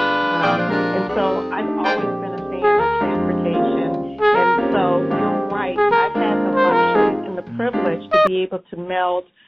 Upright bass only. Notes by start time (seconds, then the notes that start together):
Already playing: G1
0.27 muted upright bass stroke
0.42 A#1
1.07 C2
1.20 F1
1.98 A#1
2.38 C2
2.76 D2
3.15 F2
3.55 D#2
3.94 C#2
4.33 C2
4.72 G#1
5.11 A#1
5.37 muted upright bass stroke
5.50 C2
5.89 D2
6.28 D#2
6.54 muted upright bass stroke
6.68 F2
6.94 muted upright bass stroke
7.07 G#2
7.47 A#2
7.72 muted upright bass stroke
7.86 G2